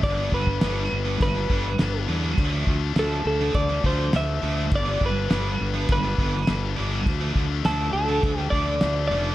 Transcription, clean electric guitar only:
X:1
M:4/4
L:1/8
Q:1/4=102
K:Ddor
V:1 name="Clean electric guitar"
d B3 B3 z | z2 A A d c e2 | d B3 B3 z | z2 A A2 d2 d |]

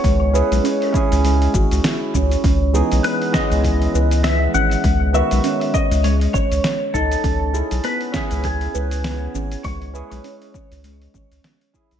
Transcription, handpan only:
X:1
M:4/4
L:1/16
Q:"Swing 16ths" 1/4=100
K:C#m
V:1 name="Handpan"
G, z B G, C2 C2 G, z F z E z C z | C2 G z B, z C2 E z B z B, z C2 | G, z B G, C2 C2 G, z C z3 D2 | C2 G z B, z C2 E z B z B, z C2 |
G, z B G, C2 C2 G, z C z3 E2 |]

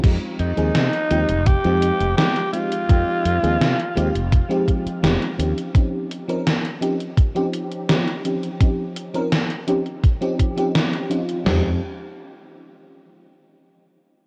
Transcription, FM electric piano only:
X:1
M:4/4
L:1/16
Q:1/4=84
K:Fm
V:1 name="FM electric piano"
[F,A,CEG]3 [F,A,CEA] z2 [F,A,CEG] z2 [F,A,CEG]3 [F,A,CEG] z [F,A,CEG]2 | [F,A,CEG]3 [F,A,CEA] z2 [F,A,CEG] z2 [F,A,CEG]3 [F,A,CEG] z [F,CDEG]2 | [F,CDEG]3 [F,CDEB] z2 [F,CDEG] z2 [F,CDEG]3 [F,CDEG] z [F,CDEG]2 | [F,CDEG]3 [F,CDEB] z2 [F,CDEG] z2 [F,CDEG]2 [F,CDEG]3 [F,CDEF]2 |
[F,A,CEG]2 z12 z2 |]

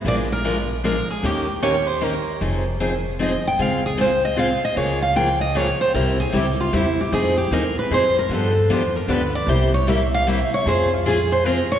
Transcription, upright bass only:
X:1
M:3/4
L:1/8
Q:"Swing" 1/4=153
K:Ebmix
V:1 name="Upright bass" clef=bass
B,,,6 | E,,6 | [K:Fm] F,,,6 | D,,6 |
D,,6 | C,,2 D,,2 =E,,2 | F,,2 E,,2 F,,2 | G,,2 =E,,2 =D,,2 |
C,,6 | F,,6 |]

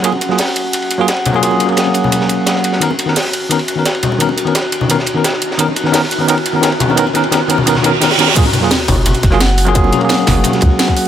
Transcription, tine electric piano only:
X:1
M:4/4
L:1/16
Q:1/4=173
K:F#
V:1 name="Tine electric piano"
[F,A,EG] z2 [F,A,EG] z6 z [F,A,EG] z3 [F,A,EG] | [F,A,EG]3 [F,A,G]12- [F,A,G] | [D,B,CA] z2 [D,B,CA] z4 [D,B,CA] z2 [D,B,CA] z4 | [D,B,CA] z2 [D,B,CA] z4 [D,B,CA] z2 [D,B,CA] z4 |
[D,B,CA] z2 [D,B,CA] [D,B,CA] z2 [D,B,CA] [D,B,CA] z2 [D,B,CA] [D,B,CA] z2 [D,B,CA] | [D,B,CA] z [D,B,CA] z [D,B,CA] z [D,B,CA] z [D,B,CA] z [D,B,CA] z [D,B,CA] z [D,B,CA] z | [F,A,EG] z2 [F,A,EG] z6 z [F,A,EG] z3 [F,A,EG] | [F,A,EG]3 [F,A,G]12- [F,A,G] |]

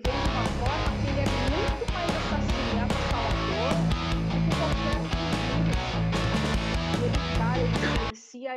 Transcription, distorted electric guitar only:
X:1
M:4/4
L:1/8
Q:1/4=148
K:C#phr
V:1 name="Distorted electric guitar" clef=bass
[C,,G,,C,] [A,,E,A,] [C,,G,,] [G,,^D,G,] [C,,G,,] [C,,G,,] [F,,C,F,] [C,,G,,C,] | z [G,,^D,G,] [C,,G,,C,] [C,,G,,] [^D,,^A,,D,] [C,,G,,] [C,,G,,C,] [F,,C,F,] | [A,,E,A,] [E,B,E] [A,,E,] [E,B,E] [A,,E,] [A,,E,] [D,A,D] [A,,E,A,] | z [E,B,E] [A,,E,A,] [A,,E,] [B,,F,B,] [A,,E,] [A,,E,A,] [D,A,D] |
[A,,E,A,] [E,B,E] [A,,E,] [E,B,E] [A,,E,] [A,,E,] [D,A,D] [A,,E,A,] |]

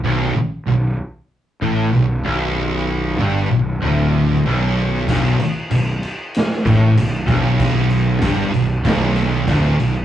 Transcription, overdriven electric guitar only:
X:1
M:4/4
L:1/8
Q:1/4=95
K:Bm
V:1 name="Overdriven electric guitar" clef=bass
B,,, z B,,, z2 A,, B,,, B,,,- | B,,,2 G,, B,,, D,,2 B,,,2 | B,,, z B,,, z2 A,, B,,, B,,,- | B,,,2 G,, B,,, B,,,2 D,, B,,, |]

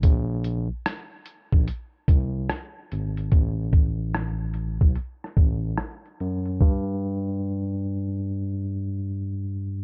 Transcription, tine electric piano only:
X:1
M:4/4
L:1/16
Q:"Swing 16ths" 1/4=73
K:Bb
V:1 name="Tine electric piano" clef=bass
B,,,3 z4 B,,, z2 C,,2 z2 _A,,,2 | A,,,6- A,,, =B,,, z2 A,,,2 z2 ^F,,2 | G,,16 |]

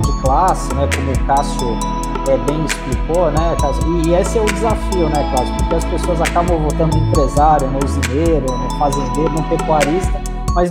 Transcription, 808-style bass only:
X:1
M:4/4
L:1/8
Q:1/4=135
K:Emix
V:1 name="808-style bass" clef=bass
E,,, E,,,2 E,,2 E,,,3- | E,,,4- E,,, E,,,2 E,,, | A,,, A,,,4 A,,,3- | A,,, A,,,4 A,,,2 A,, |
E,,, E,,,2 E,,2 E,,,3- | E,,,4- E,,, E,,,2 E,,, |]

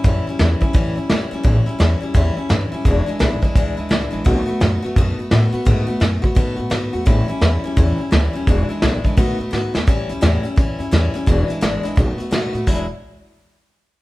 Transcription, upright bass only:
X:1
M:4/4
L:1/8
Q:"Swing" 1/4=171
K:A
V:1 name="Upright bass" clef=bass
F,, z E,, z F,, =G,, F,, D,, | A,,, z E,, z E,, z =G,, z | E,,, z B,,, z C,, D,, C,, A,,, | B,,, z F,, z F,, z A,, z |
G,, z F,, z G,, A,, G,, E,, | A,,, z E,, z E,, z D,, z | E,,, z B,,, z B,,, A,, G,, E,, | A,,, C,, E,, z F,, =G,, E,, z |
E,,, z G,,, G,,, B,,, z F,, A,, | E,,, z6 z |]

